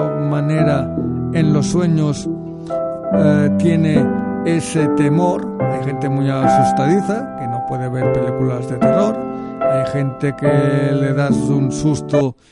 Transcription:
grand piano
Already playing: B2 D#3 D#4 G4 A4 B4 D#5 F#5
0.57 E2 E5
0.97 B2
1.39 G3
2.25 E3
2.70 C5 E5
3.03 E5
3.11 G2 B4 D5
3.94 G3 A3 B3 G4 B4
4.77 D4 A4
5.60 C3 G4 C5
6.42 G3 C4 E4 E5 G5
8.02 C3 A4 C5
8.81 A3 C4 G4 C5 E5
9.61 C5 E5
10.44 D3 A4 D5
11.29 A3 D4 F#4
12.13 A4 D5

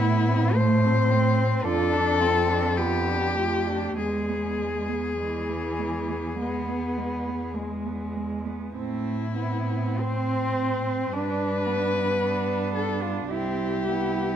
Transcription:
cello
Already playing: A2 B3 E4
0.00 A3
0.28 C4
0.55 A3 C5
0.85 C4
1.10 A3 C4
1.39 C4
1.63 F2 D4 F4 A4
1.93 D4
2.20 C4 F4
2.49 D4
2.78 B3 F4 G4
3.08 D4
3.37 A3 F4
3.67 D4
3.98 E2 G#3 G#4
4.29 B3
4.59 G#3
4.88 B3
5.19 E3 G#3
5.49 B3
5.79 G#3
6.09 B3
6.40 G#3 B3
6.69 B3
6.98 G#3
7.28 B3
7.56 G#3
7.86 B3
8.16 G#3
8.45 B3
8.74 A2 A3 C4 E4
9.37 B3 C4
9.99 C4 C5
11.13 G2 D4 B4
11.67 B3
12.22 D4
12.75 A4
13.02 F4
13.30 C2 C4 E4 G4
13.89 B3

